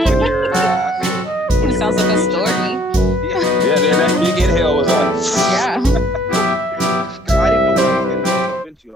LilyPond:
<<
  \new Staff \with { instrumentName = "Flugelhorn" } { \time 3/4 \key e \minor \tempo 4 = 125 c''4 fis''4 r8 dis''8 | b'4 b'4 fis'4 | b'2~ b'8 dis''8 | b'4 a'4 g'4 |
b'4 e''4 r4 | e''4 c''8 b'8 c''4 | }
  \new Staff \with { instrumentName = "Accordion" } { \time 3/4 \key e \minor r4 <c' fis' a'>8 r8 <c' fis' a'>8 r8 | r4 <b dis' fis'>8 r8 <b dis' fis'>8 r8 | r4 <b dis' fis'>8 r8 <b dis' fis'>8 r8 | r4 <b e' g'>8 r8 <b e' g'>8 r8 |
r4 <b e' g'>8 r8 <b e' g'>8 r8 | r4 <c' e' g'>8 r8 <c' e' g'>8 r8 | }
  \new Staff \with { instrumentName = "Tuba" } { \clef bass \time 3/4 \key e \minor c,8 r2 r8 | b,,2. | fis,8 r2 r8 | e,2. |
b,,8 r2 r8 | c,2. | }
  \new DrumStaff \with { instrumentName = "Drums" } \drummode { \time 3/4 <hh bd>4 <hh sn>4 <hh sn>4 | <hh bd>4 <hh sn>4 <hh sn>4 | <hh bd>4 \tuplet 3/2 { sn8 sn8 sn8 sn8 sn8 sn8 } | <hh bd>4 <hh sn>4 <hh sn>4 |
<hh bd>4 <hh sn>4 <hh sn>4 | <hh bd>4 <hh sn>4 <hh sn>4 | }
>>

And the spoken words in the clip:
when you're uh, when It sounds like a region of- story. yeah, Yeah, that, that big inhale was a. Yeah. because I didn't know what I was getting myself into.